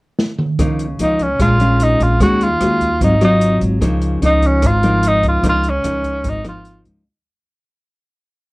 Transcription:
0.19 snare
0.38 mid tom
0.59 upright bass C#2, nylon-string guitar C#3 F3 A#3 D#4, kick, cross-stick, closed hi-hat
0.79 closed hi-hat
0.99 upright bass C#2, nylon-string guitar F3 A#3 D#4, tenor saxophone D#4, closed hi-hat
1.19 tenor saxophone C#4, kick, closed hi-hat
1.39 upright bass A#1, nylon-string guitar A#2 G#3 C#4 F4, tenor saxophone F4, kick, cross-stick, closed hi-hat
1.60 nylon-string guitar G#3 C#4 F4, closed hi-hat
1.80 tenor saxophone D#4, closed hi-hat
2.00 upright bass A#1, tenor saxophone F4, kick, closed hi-hat
2.20 upright bass D#2, nylon-string guitar D#3 G#3 C#4 F#4, tenor saxophone F#4, kick, cross-stick, closed hi-hat
2.41 tenor saxophone F4, closed hi-hat
2.60 upright bass D#2, nylon-string guitar G#3 C#4 F#4, cross-stick, closed hi-hat
2.81 kick, closed hi-hat
3.01 upright bass G#1, nylon-string guitar G#2 F#3 C4 F4, tenor saxophone D#4, kick, closed hi-hat
3.21 nylon-string guitar F#3 C4 F4, tenor saxophone D#4, cross-stick, closed hi-hat
3.41 closed hi-hat
3.61 upright bass G#1, kick, closed hi-hat
3.81 upright bass C#2, nylon-string guitar C#3 F3 A#3 D#4, kick, cross-stick, closed hi-hat
4.01 closed hi-hat
4.22 upright bass C#2, nylon-string guitar F3 A#3 D#4, tenor saxophone D#4, closed hi-hat
4.42 kick, closed hi-hat
4.46 tenor saxophone C#4
4.62 upright bass G#1, nylon-string guitar G#2, kick, cross-stick, closed hi-hat
4.66 tenor saxophone F4
4.83 nylon-string guitar F3 A#3 D#4, closed hi-hat
5.03 closed hi-hat
5.08 tenor saxophone D#4
5.23 upright bass C#2, kick, closed hi-hat
5.28 tenor saxophone F4
5.43 upright bass C#2, nylon-string guitar C#3 F3 A#3 D#4, kick, cross-stick, closed hi-hat
5.49 tenor saxophone F4
5.64 closed hi-hat
5.69 tenor saxophone C#4
5.84 upright bass C#2, nylon-string guitar F3 A#3 D#4, cross-stick, closed hi-hat
6.04 kick, closed hi-hat
6.24 upright bass G#1, nylon-string guitar G#2, kick, closed hi-hat
6.29 tenor saxophone D#4
6.44 nylon-string guitar F3 A#3 D#4, cross-stick, closed hi-hat
6.48 tenor saxophone F4
6.65 closed hi-hat
6.85 upright bass C#2, kick, closed hi-hat

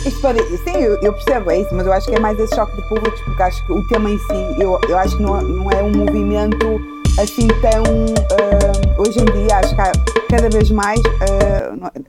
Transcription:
Already playing: fm bass E1, string machine D6
0.39 cross-stick
0.74 kalimba D5
1.05 high bongo
1.27 cross-stick
1.50 kalimba D5
1.72 fm bass E1
2.07 kalimba B4
2.16 cross-stick
2.52 kalimba E5, high bongo
2.96 cross-stick
3.05 cross-stick
3.27 fm bass F1
3.94 cross-stick
4.30 kalimba D#5
4.61 high bongo
4.83 cross-stick
5.05 fm bass B1, kalimba A4
5.27 kalimba F#4
5.41 kalimba F#4
5.72 cross-stick
5.94 kalimba D4
6.07 kalimba D4, high bongo
6.52 cross-stick
6.61 cross-stick
7.05 fm bass E1, string machine D6, kick, crash
7.27 closed hi-hat
7.41 fm bass E1, closed hi-hat
7.49 cross-stick
7.72 closed hi-hat
7.85 kalimba D5, kick, cross-stick, closed hi-hat, high bongo
7.94 fm bass E1
8.07 closed hi-hat
8.16 kick, closed hi-hat, high bongo
8.30 closed hi-hat
8.38 cross-stick
8.52 fm bass B1, high bongo
8.61 fm bass G1, kalimba D5, cross-stick, closed hi-hat
8.74 closed hi-hat
8.83 fm bass E1, kick
9.05 closed hi-hat
9.18 fm bass E1, kalimba B4, closed hi-hat
9.27 cross-stick
9.49 closed hi-hat
9.63 kalimba E5, cross-stick, closed hi-hat, high bongo
9.72 fm bass E1
9.85 closed hi-hat
9.94 kick, closed hi-hat
10.07 cross-stick, closed hi-hat
10.16 cross-stick
10.30 fm bass B1, kick
10.38 fm bass F1, cross-stick, closed hi-hat, high bongo
10.52 closed hi-hat
10.61 fm bass F1, kick
10.83 closed hi-hat
10.96 fm bass F1, closed hi-hat
11.05 cross-stick
11.27 closed hi-hat
11.41 kalimba D#5, kick, cross-stick, closed hi-hat, high bongo
11.49 fm bass F1

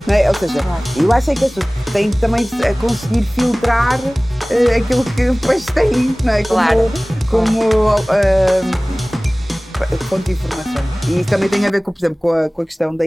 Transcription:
0.09 acid bass B2, kick, ride
0.23 acid bass B2
0.35 cross-stick, clap, open hi-hat
0.49 acid bass B3
0.60 acid bass B2, kick, clap, ride
0.74 acid bass A3
0.85 acid bass B2, open hi-hat
1.00 acid bass E3, snare, mid tom
1.11 acid bass B2, kick, ride
1.36 acid bass E3, snare, open hi-hat
1.62 kick, clap, ride
1.76 acid bass B2
1.87 acid bass B2, cross-stick, snare, open hi-hat
2.01 acid bass E3
2.12 acid bass B2, kick, ride
2.27 acid bass B2
2.38 cross-stick, open hi-hat
2.52 acid bass B3
2.63 acid bass B2, kick, clap, ride
2.77 acid bass A3
2.89 acid bass B2, open hi-hat
3.03 acid bass E3, mid tom
3.14 acid bass B2, kick, ride
3.40 acid bass E3, clap, open hi-hat
3.54 snare
3.65 kick, clap, ride
3.79 acid bass B2
3.90 acid bass B2, cross-stick, open hi-hat
4.05 acid bass E3
4.16 acid bass B2, kick, ride
4.30 acid bass B2
4.41 cross-stick, clap, open hi-hat
4.55 acid bass B3
4.67 acid bass B2, kick, clap, ride
4.81 acid bass A3
4.92 acid bass B2, open hi-hat
5.06 acid bass E3, snare, mid tom
5.18 acid bass B2, kick, ride
5.43 acid bass E3, snare, open hi-hat
5.68 kick, clap, ride
5.83 acid bass B2
5.94 acid bass B2, cross-stick, snare, open hi-hat
6.08 acid bass E3
6.19 acid bass B2, kick, ride
6.33 acid bass B2
6.45 cross-stick, open hi-hat
6.59 acid bass B3
6.70 acid bass B2, kick, clap, ride
6.84 acid bass A3
6.96 acid bass B2, open hi-hat
7.10 acid bass E3, mid tom
7.21 acid bass B2, kick, ride
7.46 acid bass E3, clap, open hi-hat
7.61 snare
7.72 kick, clap, ride
7.86 acid bass B2
7.97 acid bass B2, cross-stick, open hi-hat
8.11 acid bass E3
8.23 acid bass B2, kick, ride
8.37 acid bass B2
8.48 cross-stick, clap, open hi-hat
8.62 acid bass B3
8.73 acid bass B2, kick, clap, ride
8.88 acid bass A3
8.99 acid bass B2, open hi-hat
9.13 acid bass E3, snare, mid tom
9.24 acid bass B2, kick, ride
9.50 acid bass E3, snare, open hi-hat
9.75 kick, clap, ride
9.89 acid bass B2
10.01 acid bass B2, cross-stick, snare, open hi-hat
10.15 acid bass E3
10.26 acid bass B2, kick, ride
10.40 acid bass B2
10.52 cross-stick, clap, open hi-hat
10.66 acid bass B3
10.77 acid bass B2, kick, clap, ride
10.91 acid bass A3
11.02 acid bass B2, mid tom, open hi-hat
11.16 acid bass E3, mid tom
11.28 acid bass B2, ride
11.42 snare
11.53 acid bass B3, clap, open hi-hat

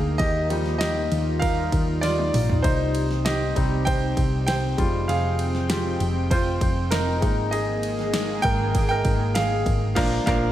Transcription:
Already playing: picked electric bass D2, grand piano G#3 A#3 D#4 G#4 A#4 F5 G5, analog synth pad A#3 D#4 G#4
0.18 picked electric bass D#2, analog synth pad G3 F4, grand piano G4 D#5, kick, ride
0.49 grand piano F3 G3 D#4, ride
0.66 snare
0.78 grand piano G4 D#5, snare, ride
1.12 picked electric bass D#2, ride
1.39 grand piano A#4 F5, kick, ride
1.72 picked electric bass D#2, kick, ride
2.01 grand piano F4 D5, snare, ride
2.19 high tom
2.34 picked electric bass A#1, mid tom, open hi-hat, ride
2.50 floor tom
2.62 picked electric bass C2, analog synth pad C4 G4, grand piano D#4 C5, kick, ride
2.95 ride
3.11 snare
3.25 grand piano G4 D#5, snare, ride
3.55 picked electric bass C2, grand piano G3 C4 D#4, kick, ride
3.85 grand piano C5 G5, kick, ride
4.17 picked electric bass C2, kick, ride
4.47 grand piano C5 G5, snare, ride
4.77 picked electric bass F1, analog synth pad F3 C4 G5, grand piano G3 G#3 F4, kick, ride
5.08 picked electric bass F1, grand piano G#4 F5, ride
5.39 ride
5.55 snare
5.69 grand piano G#3 F4 G4, snare, ride
6.00 picked electric bass F1, ride
6.31 grand piano F4 C5, kick, ride
6.61 picked electric bass F1, kick, ride
6.91 grand piano D#4 A#4, snare, ride
7.21 picked electric bass G#1, analog synth pad D#3 G#3 A#3 G#4, grand piano G#3 A#3 D#4, kick, ride
7.51 grand piano G#4 D#5, ride
7.83 ride
7.99 snare
8.14 snare, ride
8.42 picked electric bass G#1, grand piano A#4 G5, kick, ride
8.75 kick, ride
8.89 grand piano A#4 G5
9.05 picked electric bass G#1, kick, ride
9.35 grand piano G#4 F5, snare, ride
9.66 picked electric bass G#1, kick, ride
9.95 picked electric bass A#1, analog synth pad D3 F3 A#3 F4, grand piano F3 A#3 D4 A#4 F5, kick, snare, crash
10.26 picked electric bass A#1, grand piano F3 A#3 D4 A#4 F5, kick, snare

